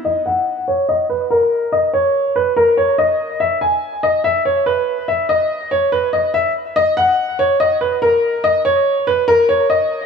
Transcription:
X:1
M:4/4
L:1/8
Q:1/4=143
K:Ebphr
V:1 name="Upright piano"
e g2 d e c B2 | e d2 c B d e2 | f a2 e f d c2 | f e2 d c e f z |
e g2 d e c B2 | e d2 c B d e2 |]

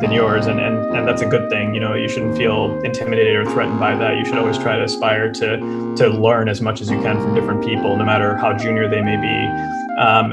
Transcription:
X:1
M:4/4
L:1/16
Q:"Swing 16ths" 1/4=70
K:Cphr
V:1 name="Muted trumpet"
e8 c4 c3 B | A12 z4 | B4 g4 e2 g4 f2 |]
V:2 name="Tine electric piano"
[B,CEG]2 [B,CEG]8 z6 | [CDFA]2 [B,CFg]8 z6 | [B,CEG]2 [B,C=DEG]8 z6 |]
V:3 name="Baritone saxophone" clef=bass
C,,3 z F,,2 z4 E,,3 z3 | B,,3 z C,2 z4 B,,3 z3 | C,,3 z F,,2 z4 E,,3 z3 |]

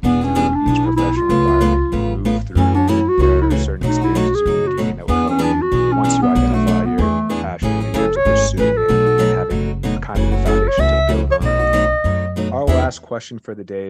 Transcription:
X:1
M:4/4
L:1/8
Q:"Swing" 1/4=190
K:Bdor
V:1 name="Clarinet"
B, C2 D2 E E =F- | =F6 z2 | C D E F F E z2 | ^D E F G2 F z2 |
B, C D F2 C2 B,- | B, A,2 B, A,3 z | z2 A c2 z B A- | A4- A z3 |
z2 A c e2 z c | ^d6 z2 | e z6 z |]
V:2 name="Steel-string acoustic guitar"
[E,B,DG] [B,DG] [E,B,DG] z [E,B,DG] z [E,B,DG] z | [C,A,B,^EB] [B,EB] [C,A,B,EB] z [C,A,B,EB] z [C,A,B,EB] z | [C,E,A,CF] [A,CF] [C,E,A,CF] z [C,E,A,CF] z [C,E,A,CF] z | [B,,F,A,^DF] [A,DF] [B,,F,A,DF] z [B,,F,A,DF] z [B,,F,A,DF] z |
[E,B,DG] [B,DG] [E,B,DG] z [E,B,DG] z [E,B,DG] z | [B,,F,A,DF] [A,DF] [B,,F,A,DF] z [E,B,DG] z [E,B,DG] z | [C,E,A,CG] [A,CG] [C,E,A,CG] z [C,E,A,CG] z [C,E,A,CG] z | [B,,F,A,^DF] [A,DF] [B,,F,A,DF] z [B,,F,A,DF] z [B,,F,A,DF] z |
[C,E,A,CF] [A,CF] [C,E,A,CF] z [C,E,A,CF] z [C,E,A,CF] z | [B,,F,A,^DF] [A,DF] [B,,F,A,DF] z [B,,F,A,DF] z [B,,F,A,DF] z | [E,B,DG] z6 z |]
V:3 name="Upright bass" clef=bass
E,,,4 B,,,4 | C,,4 A,,,4 | F,,4 C,,4 | B,,,4 F,,,4 |
E,,4 B,,,4 | B,,,4 E,,4 | A,,,2 F,,,2 G,,,2 A,,,2 | B,,,4 F,,,4 |
F,,,4 C,,4 | B,,,4 F,,4 | E,, z6 z |]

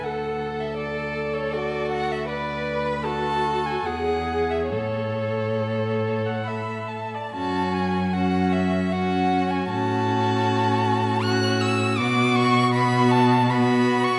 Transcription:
X:1
M:3/4
L:1/16
Q:1/4=78
K:A
V:1 name="Violin"
f3 e d3 c d2 f e | d3 b a3 g f3 e | c8 b2 a2 | [K:F#m] a2 g2 f2 e2 f3 g |
a8 f'2 e'2 | d'2 c'2 b2 a2 b3 c' |]
V:2 name="Viola"
A4 A8 | B4 F4 G4 | A4 A3 f e3 d | [K:F#m] C4 C4 C4 |
C8 C4 | B,4 B,4 B,4 |]
V:3 name="Violin"
A8 F4 | B4 A4 G4 | A8- A3 z | [K:F#m] F4 F4 F4 |
F8 F4 | F4 F4 F4 |]
V:4 name="Cello" clef=bass
D,,12- | D,,8 E,,4 | A,,8- A,,3 z | [K:F#m] F,,12 |
A,,12 | B,,12 |]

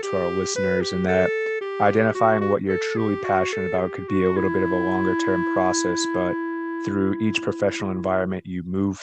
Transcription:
X:1
M:4/4
L:1/16
Q:1/4=53
K:Em
V:1 name="Clarinet"
G2 B G A2 G2 F F A G F A G F | E12- E2 z2 |]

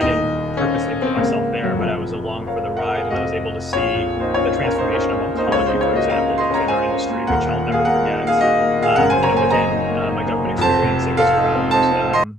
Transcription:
X:1
M:3/4
L:1/16
Q:1/4=104
K:Bbm
V:1 name="Grand piano"
E4 D3 C B,3 G, | F,6 [Bg] [Af] [Ge]4 | [Fd]3 [Ec] [Fd]2 [DB] [Ec] [DB]3 [Ec] | [Fd] [Ec] [Fd] [Ge] [Bf]2 [ec'] [db] [ca]4 |
[Bg]3 [Af] [Bg]3 [Af] [Ge]3 [Af] | [Bg] [ca] [db] [ca] [eb]2 z6 | [c=a]4 [=Af]4 [ca]3 [ec'] |]
V:2 name="Grand piano"
[E,,,E,,]4 [=Acf]4 [D,,,D,,Bdf]4 | [F,,,F,,]4 [Bdf]4 [F,,,F,,=Acf]4 | (3B,,,2 F,,2 B,2 (3D2 F2 D2 (3F2 D2 B,2 | (3D,,2 D,2 B,2 (3D2 F2 D2 (3F2 D2 B,2 |
(3[E,,,E,,]2 B,,2 B,2 (3B,,2 E2 B,2 (3E2 B,2 B,,2 | (3[G,,,G,,]2 G,2 B,2 (3G,2 E2 B,2 (3E2 B,2 G,2 | (3[F,,,F,,]2 C,2 F,2 (3C2 E2 C2 (3E2 C2 F,2 |]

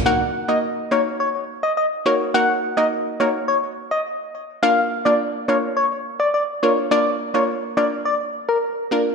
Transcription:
X:1
M:4/4
L:1/16
Q:1/4=105
K:Ebm
V:1 name="Soft synth lead"
g2 z e z2 d z d z2 e e z d z | g2 z e z2 d z d z2 e z4 | f2 z =d z2 _d z d z2 =d d z _d z | =d2 z _d z2 =d z d z2 B z4 |]
V:2 name="Synth pluck"
[B,EGB] z2 [B,EGB] z2 [B,EGB] z6 z [B,EGB]2 | [B,EGB] z2 [B,EGB] z2 [B,EGB] z8 z | [B,=DFB] z2 [B,DFB] z2 [B,DFB] z6 z [B,DFB]2 | [B,=DFB] z2 [B,DFB] z2 [B,DFB] z6 z [B,DFB]2 |]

